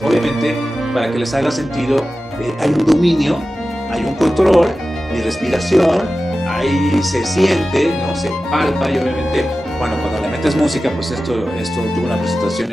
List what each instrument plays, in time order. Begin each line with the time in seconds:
Already playing: cello A#2, viola A3, violin D5 D6
0.10 viola A#3
0.43 viola D4
0.75 viola C4
1.07 viola A#3
1.39 viola C4
1.70 cello A#2, viola C#4, violin F5
1.86 violin G#5
2.01 viola C#4, violin F#5
2.17 violin F5
2.32 cello A#2, viola C#4, violin D#5
2.48 violin C5
2.63 viola C#4, violin C#5
2.79 violin C5
2.93 cello C#2, viola A#3, violin A#4 C#5
3.09 violin D#5
3.25 viola A#3, violin F5
3.41 violin F#5
3.55 cello C#2, viola A#3, violin F5
3.87 viola A#3
4.17 cello D#2, viola A#3, violin F#4 D#5
4.48 viola A#3
4.64 violin F5
4.79 cello D#2, viola A#3, violin D#5 F#5
4.95 violin F5
5.09 viola A#3, violin C#5
5.25 violin D#5
5.39 cello F2, viola A3, violin F5
5.71 viola A3
5.87 violin D#5
6.01 cello F2, viola A3, violin C5 F5
6.18 violin F#5
6.32 viola A3, violin A5
6.49 violin C6
6.62 cello F#2, viola C#4, violin A#4 A#5
6.92 viola C#4
7.23 cello F#2, viola C#4, violin D#5 F#5
7.39 violin A#5
7.53 viola C#4, violin G#5
7.70 violin A#5
7.83 cello F2, viola C#4, violin C#5 G#5
8.14 viola C#4
8.30 violin C6
8.44 cello F2, viola C#4, violin C#5 A#5
8.60 violin C6
8.74 viola C#4, violin A#5
8.91 violin F#5
9.05 cello D#2, viola C4, violin C5 G#5
9.35 viola C4
9.52 violin F5
9.65 cello D#2, viola C4, violin A#4 F#5
9.95 viola C4
10.25 cello E2, viola C#4, violin E5
10.56 viola C#4
10.86 cello E2, viola C#4, violin A4
11.16 viola C#4, violin G4
11.46 cello F2, viola C4, violin A4 A5
11.76 viola A3
12.06 violin C5 A5
12.22 violin A#5
12.37 violin C6
12.52 violin C#6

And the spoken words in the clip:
obviamente, para que les haga sentido, eh, hay un dominio, hay un control, mi respiración, ahí se siente, ¿no? Se palpa y obviamente, bueno, cuando le metes música, pues esto, esto tuvo una presentación